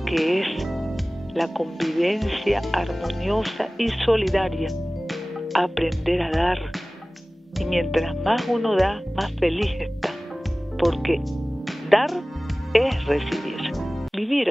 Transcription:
Already playing: C2 D#3 A#3 G4 C5 A#5
0.04 A3 F4
0.17 finger snap, snare, closed hi-hat, shaker
0.45 G3 D#4
0.55 F1 F3 G3 F4 E5 A5, shaker
0.59 A3 C4, shaker
0.64 E5
0.98 kick, closed hi-hat, shaker
1.39 closed hi-hat, shaker
1.41 shaker
1.81 finger snap, snare, closed hi-hat, shaker
2.21 G4 C5, kick, shaker
2.49 A1
2.63 E4 A4, closed hi-hat, shaker
2.90 C4 F4
3.04 G1, high woodblock, shaker
3.45 finger snap, snare, closed hi-hat, shaker
3.86 C2, shaker
3.88 shaker
4.25 F1 F3 G3 D5, kick, closed hi-hat, shaker
4.29 E3 C4
4.34 E4
4.68 shaker
4.96 C5
5.09 A#4, finger snap, snare, closed hi-hat, shaker
5.36 high woodblock
5.50 C5, closed hi-hat, shaker
5.78 A1
5.92 kick, closed hi-hat, shaker
6.33 G1 D5, kick, high woodblock, shaker
6.74 finger snap, snare, closed hi-hat, shaker
7.02 high woodblock
7.15 shaker
7.17 shaker
7.53 F1 F3 G3, kick, closed hi-hat, shaker
7.57 E3 C4 D5
7.62 D4
7.96 shaker
8.24 C5
8.38 A#4, finger snap, snare, closed hi-hat, shaker
8.64 high woodblock
8.79 C5, kick, closed hi-hat, shaker
9.06 A1
9.21 closed hi-hat, shaker
9.62 G1 C5, kick, high woodblock, shaker
10.03 F4 D5, finger snap, snare, closed hi-hat, shaker
10.30 E4 C5, high woodblock
10.44 shaker
10.46 G1, kick, shaker
10.72 C4 A4
10.82 C2 D#3 G3 C5 A#5, kick, closed hi-hat, shaker
10.87 A#3 C4
10.91 D4
11.25 shaker
11.67 finger snap, snare, closed hi-hat, shaker
11.93 high woodblock
12.08 closed hi-hat, shaker
12.35 D#2
12.50 kick, closed hi-hat, shaker
12.91 C2, kick, high woodblock, shaker
13.19 A#3 G4
13.32 G3 D#4, finger snap, snare, closed hi-hat, shaker
13.60 D#3 C4, high woodblock
13.70 F1 F3 G3, shaker
13.74 A3 C4, shaker
13.79 E4

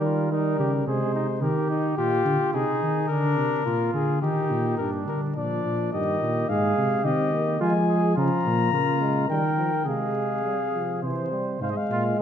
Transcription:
Already playing: D#3 G3 A#4
0.04 F4
0.31 G3 D#4 A#4
0.59 C#3 G4
0.87 C3 G#3 G#4 C5
1.15 D#4
1.41 D#3 G4 A#4
1.70 D#4
1.97 A#2 F4 G4
2.25 D3
2.53 C3 D#4 G#4
2.82 D#3
3.09 D3 D4 A#4
3.37 C3
3.65 A#2 F4
3.93 D3 G#4
4.22 D#3 D#4 G4
4.50 A#2
4.78 G2 G3 D4 A#4
5.07 D3 A#4
5.36 A#2 F3 D4 D5
5.64 A#2
5.93 G2 D#3 G4 D#5
6.21 A#2
6.49 G#2 G#3 G#4 F5
6.77 C3
7.04 D#3 C4 G4 D#5
7.33 A#3
7.60 F3 G#3 F4 G#5
7.88 G#4
8.15 C#3 F3 F4 A#5
8.45 A#2
8.72 C#3 A#3 F4
9.01 G#3
9.28 D#3 G3 A#4 G5
9.58 F3
9.85 C3 G#3 G#4 F5
10.45 G3
10.73 F3
11.03 C3 E3 C5
11.31 G3
11.60 G#2 G#3 C5 F5
11.71 D#5
11.77 F5
11.90 A#2 F4

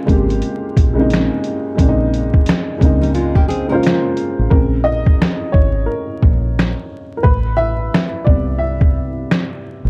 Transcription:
Already playing: C#3 G#3 A#3 C4 F4
0.05 G#1 C#3 G#3 A#3, kick
0.09 C4 G4, closed hi-hat
0.30 closed hi-hat
0.42 closed hi-hat
0.77 A#1, kick, closed hi-hat
0.94 C#3 G#3 A#3
0.99 C4 D#4
1.10 finger snap, snare, closed hi-hat
1.44 closed hi-hat
1.75 A#1 C#3 G#3 A#3, kick, closed hi-hat
1.80 C4 D4
1.89 D#4
2.14 closed hi-hat
2.34 kick
2.46 finger snap, snare, closed hi-hat
2.78 C#2 C#3 G#3 A#3, kick
2.82 C4 D#4, closed hi-hat
3.01 G3 D#4, closed hi-hat
3.14 G#3 F4, closed hi-hat
3.35 A#3 G4, kick
3.48 C4 G#4, closed hi-hat
3.67 C#3 G#3 A#3 C#4 A#4
3.72 F4 C5
3.83 finger snap, snare, closed hi-hat
4.17 closed hi-hat
4.39 A1
4.50 A#1 C#3 G#3 C4 A#4, kick
4.84 D#5
5.06 kick
5.22 finger snap, snare
5.52 G#1 C#5, kick
5.86 A#4
6.23 A#1, kick
6.59 finger snap, snare
7.17 A#4
7.23 A1 B4, kick
7.57 E5
7.94 finger snap, snare
8.25 C2 C3 G3 B3 D5, kick
8.59 E5
8.81 kick
9.31 finger snap, snare
9.85 A1

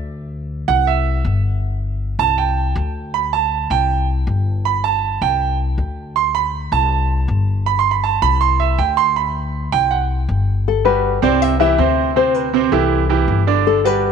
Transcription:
Already playing: D2
0.68 C2 F#5
0.87 E5
1.24 G1
2.19 C2 A5
2.38 G5
2.75 D2
3.14 B5
3.33 A5
3.70 C2 G5
4.27 G1
4.65 B5
4.84 A5
5.21 C2 G5
5.78 D2
6.16 C6
6.35 B5
6.72 C2 A5
7.28 G1
7.66 B5
7.79 C6
7.91 B5
8.04 A5
8.22 C2 B5
8.41 C6
8.60 E5
8.78 D2 G5
8.97 C6
9.16 B5
9.72 C2 G5
9.91 F#5
10.29 G1
10.68 A4
10.85 G3 F#4 G4 B4
11.22 C2 C3 C4 C5 D5
11.42 E5
11.60 E3 E4 G4 E5
11.78 D2 C3 C4 C5
12.16 C3 C4 C5
12.34 B4
12.54 C3 C4 C5
12.72 C2 E3 E4 G4 A4
13.09 E3 E4 G4
13.28 G1
13.47 D3 D4 D5
13.67 A4
13.84 G3 F#4 G4 B4

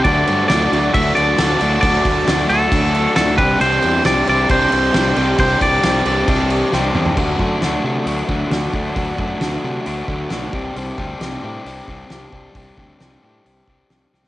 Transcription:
Already playing: D5
0.04 D2 D3 F#3 A3 D4 F#4 D5 E5 A5, kick, crash
0.27 G2, crash
0.48 D2 D3 F#3 A3 D4 F#4 D5, snare, crash
0.71 D2 D3 F#3 A3 D4 F#4, crash
0.93 D2 D3 F#3 A3 D4 F#4 E5, kick, crash
1.15 D2 D5, crash
1.38 D2 D3 F#3 A3 D4 F#4, snare, crash
1.61 D2 D3 F#3 A3 D4 F#4, crash
1.81 D2 D3 F#3 A3 D4 F#4 D5, kick, crash
2.05 D2, kick, crash
2.27 D2 D3 F#3 A3 D4 F#4, snare, crash
2.49 D2 D3 F#3 A3 D4 F#4 A4, crash
2.71 D2 D3 F#3 A3 D4 F#4, kick, crash
2.95 crash
3.15 D2 D3 F#3 A3 D4 F#4 A4, snare, crash
3.38 C2 C3 G3 C4 D4 G4 B4 C5 C6, kick, crash
3.59 C2 C3 G3 C4 D4 G4 C5, crash
3.82 E2, crash
4.05 C2 C3 G3 C4 D4 G4 D5, snare, crash
4.27 C2 C3 G3 C4 D4 G4 D5, crash
4.49 C2 C3 G3 C4 D4 G4 C5, kick, crash
4.72 C2, crash
4.94 C2 C3 G3 C4 D4 G4, snare, crash
5.15 C2 C3 G3 C4 D4 G4 D6, crash
5.38 C2 C3 G3 C4 D4 G4 C5, kick, crash
5.61 C2 D5, kick, crash
5.83 C2 C3 G3 C4 D4 G4, snare, crash
6.05 C2 C3 G3 C4 D4 G4, crash
6.27 C2 C3 G3 C4 D4 G4, kick, crash
6.50 crash
6.73 C2 C3 G3 C4 D4 G4, snare
6.95 E2 C3 G3 C4 D4 G4, mid tom
7.06 floor tom
7.17 D2 D3 F#3 A3 D4 F#4, kick, crash
7.39 F#2 D3 F#3 A3 D4 F#4, kick
7.62 D2 D3 F#3 A3 D4 F#4, snare, open hi-hat
7.84 C3 D3 F#3 A3 D4 F#4
8.06 D2 D3 F#3 A3 D4 F#4, open hi-hat
8.28 D2 D3 F#3 A3 D4 F#4, kick
8.51 D2 D3 F#3 A3 D4 F#4, snare, open hi-hat
8.73 D2 D3 F#3 A3 D4 F#4, kick
8.95 D2 D3 F#3 A3 D4 F#4, kick, open hi-hat
9.18 F#2 D3 F#3 A3 D4 F#4, kick
9.40 D2 D3 F#3 A3 D4 F#4, snare, open hi-hat
9.63 C3 D3 F#3 A3 D4 F#4
9.85 D2 D3 F#3 A3 D4 F#4, open hi-hat
10.07 D2 D3 F#3 A3 D4 F#4, kick
10.30 B1 D3 F#3 A3 D4 F#4, snare, open hi-hat
10.53 C2 C3 G3 C4 D4 G4, kick
10.76 C2 C3 G3 C4 D4 G4, open hi-hat
10.98 D2 C3 G3 C4 D4 G4, kick
11.20 C2 C3 G3 C4 D4 G4, snare, open hi-hat
11.43 A2 C3 G3 C4 D4 G4
11.65 C2 C3 G3 C4 D4 G4, open hi-hat
11.88 C2 C3 G3 C4 D4 G4, kick
12.10 C2 C3 G3 C4 D4 G4, snare, open hi-hat
12.32 C2 C3 G3 C4 D4 G4, kick
12.55 C2 C3 G3 C4 D4 G4, kick, open hi-hat
12.77 D2 C3 G3 C4 D4 G4, kick
13.00 C2 C3 G3 C4 D4 G4, snare, open hi-hat
13.22 A2 C3 G3 C4 D4 G4
13.44 C2 C3 G3 C4 D4 G4, open hi-hat
13.67 C2 C3 G3 C4 D4 G4, kick
13.89 C2 C3 G3 C4 D4 G4, snare, open hi-hat
14.12 C2 C3 G3 C4 D4 G4, snare
14.24 snare

